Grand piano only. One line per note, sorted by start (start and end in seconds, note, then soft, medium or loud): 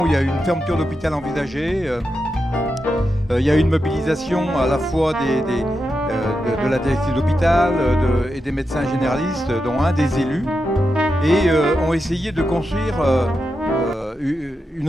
0.09 0.27 G#5 medium
0.26 0.37 G#3 medium
0.26 0.38 C4 medium
0.26 0.38 D4 medium
0.26 0.38 F4 medium
0.26 0.39 G5 medium
0.37 0.39 E5 medium
0.41 0.59 F5 medium
0.61 0.72 D5 medium
0.71 0.89 A3 medium
0.71 0.89 C4 medium
0.71 0.90 D#4 medium
0.71 0.90 G4 medium
0.76 1.67 D#5 medium
1.22 1.34 A3 medium
1.22 1.34 C4 medium
1.22 1.34 D#4 medium
1.22 1.34 G4 medium
2.05 2.13 A5 loud
2.15 2.23 A#5 medium
2.25 2.34 A5 loud
2.36 2.54 G5 loud
2.52 2.64 A#3 medium
2.52 2.64 D4 medium
2.52 2.64 E4 medium
2.52 2.64 G4 medium
2.52 2.65 F5 loud
2.68 2.86 E5 medium
2.84 2.96 A#3 medium
2.84 2.96 D4 medium
2.84 2.96 E4 medium
2.84 2.97 A#4 medium
2.84 2.94 C5 loud
3.50 3.61 G3 medium
3.50 3.61 A3 medium
3.50 3.62 C4 medium
3.50 3.62 D#4 medium
3.50 3.62 F4 medium
3.82 3.93 G3 medium
3.82 3.93 A3 medium
3.82 3.94 C4 medium
3.82 3.94 D#4 medium
3.82 3.94 G4 medium
4.59 4.77 G3 medium
4.59 4.78 A3 medium
4.59 4.78 C4 medium
4.59 4.78 D#4 medium
4.59 4.78 F4 medium
5.24 5.73 G3 medium
5.24 5.73 A3 medium
5.24 5.73 C4 medium
5.24 5.73 D#4 medium
5.24 5.74 G4 medium
6.21 6.70 G#3 medium
6.21 6.70 A#3 medium
6.21 6.71 C4 medium
6.21 6.71 D4 medium
6.21 6.71 F4 medium
6.73 6.85 G#3 medium
6.73 6.86 A#3 medium
6.73 6.86 C4 medium
6.73 6.86 D4 medium
6.73 6.86 F4 medium
7.52 8.00 G3 medium
7.52 8.01 A3 medium
7.52 8.01 C4 medium
7.52 8.01 D#4 medium
7.52 8.01 F4 medium
8.03 8.15 G3 medium
8.03 8.15 A3 medium
8.03 8.16 C4 medium
8.03 8.16 D#4 medium
8.03 8.16 F4 medium
8.70 8.81 G#3 medium
8.70 8.81 A#3 medium
8.70 8.81 C4 medium
8.70 8.81 D4 medium
8.70 8.82 F4 medium
9.01 9.12 G#3 medium
9.01 9.12 A#3 medium
9.01 9.12 C4 medium
9.01 9.13 D4 medium
9.01 9.13 F4 medium
10.11 10.29 G3 medium
10.11 10.29 A3 medium
10.11 10.29 C4 medium
10.11 10.30 D#4 medium
10.11 10.30 F4 medium
10.64 11.06 G3 medium
10.64 11.06 A3 medium
10.64 11.06 C4 medium
10.64 11.06 D#4 medium
10.64 11.07 G4 medium
11.27 11.39 G3 medium
11.27 11.39 A3 medium
11.27 11.39 C4 medium
11.27 11.39 D#4 medium
11.27 11.40 F4 medium
11.60 11.71 G3 medium
11.60 11.71 A3 medium
11.60 11.72 C4 medium
11.60 11.72 D#4 medium
11.60 11.72 F4 medium
12.37 12.55 G3 medium
12.37 12.55 A3 medium
12.37 12.55 C4 medium
12.37 12.56 D#4 medium
12.37 12.56 F4 medium
13.02 13.50 G3 medium
13.02 13.50 A3 medium
13.02 13.51 C4 medium
13.02 13.51 D#4 medium
13.02 13.51 F4 medium
13.67 13.85 G3 medium
13.67 13.85 A#3 medium
13.67 13.85 C4 medium
13.67 13.85 D4 medium
13.67 13.85 E4 medium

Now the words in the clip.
où il y a eu une fermeture d'hôpital envisagée. il y a eu une mobilisation à la fois des euh, de, la directive d'hôpital euh, et des médecins généralistes, dont un des élus, et euh, ont essayé de construire une